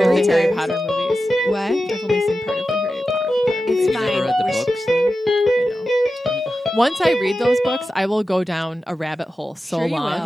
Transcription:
0, 0, Header, 1, 2, 480
1, 0, Start_track
1, 0, Key_signature, 4, "major"
1, 0, Tempo, 396563
1, 603, Time_signature, 9, 3, 24, 8
1, 10863, End_track
2, 0, Start_track
2, 0, Title_t, "Clean electric guitar"
2, 0, Program_c, 0, 27
2, 0, Note_on_c, 0, 71, 93
2, 131, Note_off_c, 0, 71, 0
2, 131, Note_on_c, 0, 68, 76
2, 367, Note_off_c, 0, 68, 0
2, 375, Note_on_c, 0, 71, 78
2, 603, Note_off_c, 0, 71, 0
2, 603, Note_on_c, 0, 69, 97
2, 843, Note_off_c, 0, 69, 0
2, 844, Note_on_c, 0, 75, 79
2, 1068, Note_off_c, 0, 75, 0
2, 1073, Note_on_c, 0, 73, 93
2, 1319, Note_off_c, 0, 73, 0
2, 1328, Note_on_c, 0, 69, 88
2, 1566, Note_off_c, 0, 69, 0
2, 1577, Note_on_c, 0, 71, 102
2, 1805, Note_off_c, 0, 71, 0
2, 1805, Note_on_c, 0, 69, 83
2, 2046, Note_off_c, 0, 69, 0
2, 2046, Note_on_c, 0, 66, 85
2, 2287, Note_off_c, 0, 66, 0
2, 2287, Note_on_c, 0, 69, 84
2, 2526, Note_off_c, 0, 69, 0
2, 2536, Note_on_c, 0, 68, 82
2, 2756, Note_off_c, 0, 68, 0
2, 2761, Note_on_c, 0, 69, 89
2, 3003, Note_off_c, 0, 69, 0
2, 3007, Note_on_c, 0, 73, 78
2, 3247, Note_off_c, 0, 73, 0
2, 3254, Note_on_c, 0, 75, 96
2, 3495, Note_off_c, 0, 75, 0
2, 3495, Note_on_c, 0, 73, 85
2, 3725, Note_off_c, 0, 73, 0
2, 3730, Note_on_c, 0, 75, 92
2, 3974, Note_off_c, 0, 75, 0
2, 3974, Note_on_c, 0, 71, 78
2, 4205, Note_on_c, 0, 69, 87
2, 4211, Note_off_c, 0, 71, 0
2, 4448, Note_off_c, 0, 69, 0
2, 4448, Note_on_c, 0, 66, 89
2, 4688, Note_off_c, 0, 66, 0
2, 4695, Note_on_c, 0, 69, 83
2, 4931, Note_on_c, 0, 73, 106
2, 4932, Note_off_c, 0, 69, 0
2, 5170, Note_off_c, 0, 73, 0
2, 5179, Note_on_c, 0, 78, 86
2, 5414, Note_off_c, 0, 78, 0
2, 5428, Note_on_c, 0, 73, 90
2, 5655, Note_off_c, 0, 73, 0
2, 5659, Note_on_c, 0, 69, 92
2, 5894, Note_off_c, 0, 69, 0
2, 5905, Note_on_c, 0, 71, 92
2, 6140, Note_off_c, 0, 71, 0
2, 6140, Note_on_c, 0, 69, 84
2, 6375, Note_off_c, 0, 69, 0
2, 6376, Note_on_c, 0, 68, 89
2, 6613, Note_off_c, 0, 68, 0
2, 6614, Note_on_c, 0, 71, 88
2, 6858, Note_off_c, 0, 71, 0
2, 6858, Note_on_c, 0, 69, 77
2, 7096, Note_off_c, 0, 69, 0
2, 7096, Note_on_c, 0, 71, 91
2, 7329, Note_off_c, 0, 71, 0
2, 7329, Note_on_c, 0, 73, 77
2, 7569, Note_off_c, 0, 73, 0
2, 7576, Note_on_c, 0, 75, 89
2, 7819, Note_off_c, 0, 75, 0
2, 7819, Note_on_c, 0, 73, 86
2, 8054, Note_off_c, 0, 73, 0
2, 8059, Note_on_c, 0, 76, 90
2, 8299, Note_off_c, 0, 76, 0
2, 8299, Note_on_c, 0, 73, 81
2, 8533, Note_off_c, 0, 73, 0
2, 8535, Note_on_c, 0, 71, 83
2, 8783, Note_off_c, 0, 71, 0
2, 8783, Note_on_c, 0, 68, 84
2, 9010, Note_off_c, 0, 68, 0
2, 9015, Note_on_c, 0, 71, 76
2, 9251, Note_off_c, 0, 71, 0
2, 9258, Note_on_c, 0, 64, 84
2, 9475, Note_off_c, 0, 64, 0
2, 10863, End_track
0, 0, End_of_file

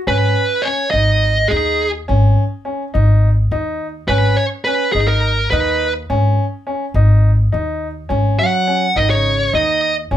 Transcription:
0, 0, Header, 1, 5, 480
1, 0, Start_track
1, 0, Key_signature, 5, "minor"
1, 0, Tempo, 573614
1, 57, Time_signature, 7, 3, 24, 8
1, 8509, End_track
2, 0, Start_track
2, 0, Title_t, "Lead electric guitar"
2, 0, Program_c, 0, 29
2, 66, Note_on_c, 0, 71, 81
2, 519, Note_on_c, 0, 73, 85
2, 557, Note_off_c, 0, 71, 0
2, 755, Note_off_c, 0, 73, 0
2, 758, Note_on_c, 0, 75, 87
2, 1239, Note_on_c, 0, 68, 73
2, 1263, Note_off_c, 0, 75, 0
2, 1583, Note_off_c, 0, 68, 0
2, 3414, Note_on_c, 0, 71, 92
2, 3639, Note_off_c, 0, 71, 0
2, 3653, Note_on_c, 0, 73, 79
2, 3719, Note_off_c, 0, 73, 0
2, 3887, Note_on_c, 0, 71, 88
2, 4116, Note_off_c, 0, 71, 0
2, 4120, Note_on_c, 0, 68, 82
2, 4240, Note_off_c, 0, 68, 0
2, 4247, Note_on_c, 0, 70, 73
2, 4603, Note_off_c, 0, 70, 0
2, 4607, Note_on_c, 0, 71, 73
2, 4947, Note_off_c, 0, 71, 0
2, 7022, Note_on_c, 0, 78, 84
2, 7507, Note_on_c, 0, 75, 89
2, 7516, Note_off_c, 0, 78, 0
2, 7612, Note_off_c, 0, 75, 0
2, 7615, Note_on_c, 0, 73, 68
2, 7953, Note_off_c, 0, 73, 0
2, 7990, Note_on_c, 0, 75, 78
2, 8321, Note_off_c, 0, 75, 0
2, 8509, End_track
3, 0, Start_track
3, 0, Title_t, "Grand piano"
3, 0, Program_c, 1, 0
3, 58, Note_on_c, 1, 61, 77
3, 340, Note_off_c, 1, 61, 0
3, 542, Note_on_c, 1, 61, 63
3, 682, Note_off_c, 1, 61, 0
3, 781, Note_on_c, 1, 63, 73
3, 1062, Note_off_c, 1, 63, 0
3, 1257, Note_on_c, 1, 63, 73
3, 1539, Note_off_c, 1, 63, 0
3, 1742, Note_on_c, 1, 61, 84
3, 2023, Note_off_c, 1, 61, 0
3, 2217, Note_on_c, 1, 61, 65
3, 2359, Note_off_c, 1, 61, 0
3, 2458, Note_on_c, 1, 63, 74
3, 2740, Note_off_c, 1, 63, 0
3, 2943, Note_on_c, 1, 63, 76
3, 3224, Note_off_c, 1, 63, 0
3, 3421, Note_on_c, 1, 61, 84
3, 3702, Note_off_c, 1, 61, 0
3, 3902, Note_on_c, 1, 61, 68
3, 4042, Note_off_c, 1, 61, 0
3, 4145, Note_on_c, 1, 63, 69
3, 4425, Note_off_c, 1, 63, 0
3, 4621, Note_on_c, 1, 63, 78
3, 4902, Note_off_c, 1, 63, 0
3, 5102, Note_on_c, 1, 61, 84
3, 5383, Note_off_c, 1, 61, 0
3, 5578, Note_on_c, 1, 61, 66
3, 5720, Note_off_c, 1, 61, 0
3, 5819, Note_on_c, 1, 63, 72
3, 6101, Note_off_c, 1, 63, 0
3, 6296, Note_on_c, 1, 63, 71
3, 6579, Note_off_c, 1, 63, 0
3, 6770, Note_on_c, 1, 61, 81
3, 7055, Note_off_c, 1, 61, 0
3, 7258, Note_on_c, 1, 61, 66
3, 7400, Note_off_c, 1, 61, 0
3, 7496, Note_on_c, 1, 63, 70
3, 7779, Note_off_c, 1, 63, 0
3, 7977, Note_on_c, 1, 63, 82
3, 8260, Note_off_c, 1, 63, 0
3, 8461, Note_on_c, 1, 61, 82
3, 8509, Note_off_c, 1, 61, 0
3, 8509, End_track
4, 0, Start_track
4, 0, Title_t, "Trombone"
4, 0, Program_c, 2, 57
4, 7029, Note_on_c, 2, 54, 84
4, 7471, Note_off_c, 2, 54, 0
4, 7523, Note_on_c, 2, 51, 73
4, 7624, Note_off_c, 2, 51, 0
4, 7640, Note_on_c, 2, 49, 65
4, 7966, Note_off_c, 2, 49, 0
4, 8011, Note_on_c, 2, 51, 63
4, 8332, Note_off_c, 2, 51, 0
4, 8509, End_track
5, 0, Start_track
5, 0, Title_t, "Upright bass"
5, 0, Program_c, 3, 32
5, 59, Note_on_c, 3, 32, 88
5, 272, Note_off_c, 3, 32, 0
5, 783, Note_on_c, 3, 32, 84
5, 1209, Note_off_c, 3, 32, 0
5, 1268, Note_on_c, 3, 39, 90
5, 1692, Note_off_c, 3, 39, 0
5, 1750, Note_on_c, 3, 32, 84
5, 1959, Note_off_c, 3, 32, 0
5, 2468, Note_on_c, 3, 32, 93
5, 2892, Note_off_c, 3, 32, 0
5, 2940, Note_on_c, 3, 39, 90
5, 3368, Note_off_c, 3, 39, 0
5, 3422, Note_on_c, 3, 32, 92
5, 3634, Note_off_c, 3, 32, 0
5, 4139, Note_on_c, 3, 32, 81
5, 4567, Note_off_c, 3, 32, 0
5, 4620, Note_on_c, 3, 39, 97
5, 5048, Note_off_c, 3, 39, 0
5, 5103, Note_on_c, 3, 32, 89
5, 5315, Note_off_c, 3, 32, 0
5, 5810, Note_on_c, 3, 32, 94
5, 6242, Note_off_c, 3, 32, 0
5, 6308, Note_on_c, 3, 39, 90
5, 6733, Note_off_c, 3, 39, 0
5, 6780, Note_on_c, 3, 32, 88
5, 6994, Note_off_c, 3, 32, 0
5, 7498, Note_on_c, 3, 32, 82
5, 7928, Note_off_c, 3, 32, 0
5, 7980, Note_on_c, 3, 39, 97
5, 8409, Note_off_c, 3, 39, 0
5, 8461, Note_on_c, 3, 32, 82
5, 8509, Note_off_c, 3, 32, 0
5, 8509, End_track
0, 0, End_of_file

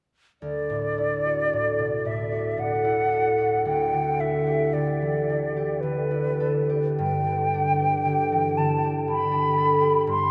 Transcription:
0, 0, Header, 1, 3, 480
1, 0, Start_track
1, 0, Key_signature, 2, "major"
1, 0, Tempo, 1109057
1, 178, Time_signature, 3, 2, 24, 8
1, 657, Tempo, 1073345
1, 2577, Tempo, 1165049
1, 3057, Tempo, 1073345
1, 3537, Tempo, 1006711
1, 4611, End_track
2, 0, Start_track
2, 0, Title_t, "Flute"
2, 0, Program_c, 0, 73
2, 181, Note_on_c, 0, 74, 61
2, 900, Note_on_c, 0, 76, 47
2, 907, Note_off_c, 0, 74, 0
2, 1138, Note_on_c, 0, 78, 53
2, 1144, Note_off_c, 0, 76, 0
2, 1613, Note_off_c, 0, 78, 0
2, 1616, Note_on_c, 0, 79, 52
2, 1856, Note_on_c, 0, 76, 52
2, 1863, Note_off_c, 0, 79, 0
2, 2094, Note_on_c, 0, 74, 47
2, 2101, Note_off_c, 0, 76, 0
2, 2574, Note_on_c, 0, 71, 50
2, 2580, Note_off_c, 0, 74, 0
2, 2942, Note_off_c, 0, 71, 0
2, 3056, Note_on_c, 0, 79, 62
2, 3786, Note_on_c, 0, 81, 51
2, 3793, Note_off_c, 0, 79, 0
2, 3943, Note_off_c, 0, 81, 0
2, 4031, Note_on_c, 0, 83, 59
2, 4480, Note_off_c, 0, 83, 0
2, 4511, Note_on_c, 0, 84, 63
2, 4611, Note_off_c, 0, 84, 0
2, 4611, End_track
3, 0, Start_track
3, 0, Title_t, "Harp"
3, 0, Program_c, 1, 46
3, 181, Note_on_c, 1, 38, 34
3, 301, Note_on_c, 1, 45, 28
3, 424, Note_on_c, 1, 64, 28
3, 546, Note_on_c, 1, 66, 32
3, 657, Note_off_c, 1, 45, 0
3, 662, Note_on_c, 1, 45, 30
3, 777, Note_on_c, 1, 47, 28
3, 890, Note_off_c, 1, 45, 0
3, 896, Note_on_c, 1, 45, 27
3, 979, Note_off_c, 1, 47, 0
3, 1010, Note_off_c, 1, 66, 0
3, 1016, Note_on_c, 1, 66, 30
3, 1126, Note_off_c, 1, 45, 0
3, 1131, Note_on_c, 1, 45, 29
3, 1245, Note_off_c, 1, 64, 0
3, 1250, Note_on_c, 1, 64, 29
3, 1373, Note_on_c, 1, 69, 28
3, 1486, Note_off_c, 1, 66, 0
3, 1491, Note_on_c, 1, 66, 30
3, 1606, Note_off_c, 1, 38, 0
3, 1611, Note_on_c, 1, 38, 34
3, 1630, Note_off_c, 1, 45, 0
3, 1736, Note_on_c, 1, 50, 26
3, 1853, Note_off_c, 1, 64, 0
3, 1858, Note_on_c, 1, 64, 29
3, 1976, Note_on_c, 1, 67, 33
3, 2094, Note_off_c, 1, 50, 0
3, 2100, Note_on_c, 1, 50, 30
3, 2223, Note_on_c, 1, 52, 28
3, 2341, Note_off_c, 1, 50, 0
3, 2346, Note_on_c, 1, 50, 29
3, 2423, Note_off_c, 1, 52, 0
3, 2462, Note_off_c, 1, 67, 0
3, 2467, Note_on_c, 1, 67, 29
3, 2578, Note_off_c, 1, 50, 0
3, 2583, Note_on_c, 1, 50, 32
3, 2695, Note_off_c, 1, 64, 0
3, 2700, Note_on_c, 1, 64, 28
3, 2815, Note_off_c, 1, 69, 0
3, 2820, Note_on_c, 1, 69, 30
3, 2936, Note_off_c, 1, 67, 0
3, 2941, Note_on_c, 1, 67, 32
3, 3061, Note_on_c, 1, 43, 37
3, 3075, Note_off_c, 1, 38, 0
3, 3076, Note_off_c, 1, 66, 0
3, 3080, Note_off_c, 1, 50, 0
3, 3081, Note_off_c, 1, 64, 0
3, 3186, Note_on_c, 1, 50, 30
3, 3308, Note_on_c, 1, 62, 32
3, 3418, Note_off_c, 1, 67, 0
3, 3423, Note_on_c, 1, 67, 33
3, 3533, Note_off_c, 1, 50, 0
3, 3538, Note_on_c, 1, 50, 33
3, 3666, Note_on_c, 1, 52, 29
3, 3784, Note_off_c, 1, 50, 0
3, 3790, Note_on_c, 1, 50, 29
3, 3872, Note_off_c, 1, 52, 0
3, 3905, Note_off_c, 1, 67, 0
3, 3911, Note_on_c, 1, 67, 30
3, 4021, Note_off_c, 1, 50, 0
3, 4026, Note_on_c, 1, 50, 29
3, 4135, Note_off_c, 1, 62, 0
3, 4141, Note_on_c, 1, 62, 32
3, 4258, Note_off_c, 1, 69, 0
3, 4264, Note_on_c, 1, 69, 33
3, 4372, Note_off_c, 1, 67, 0
3, 4377, Note_on_c, 1, 67, 34
3, 4495, Note_off_c, 1, 43, 0
3, 4501, Note_on_c, 1, 43, 44
3, 4515, Note_off_c, 1, 50, 0
3, 4611, Note_off_c, 1, 43, 0
3, 4611, Note_off_c, 1, 62, 0
3, 4611, Note_off_c, 1, 67, 0
3, 4611, Note_off_c, 1, 69, 0
3, 4611, End_track
0, 0, End_of_file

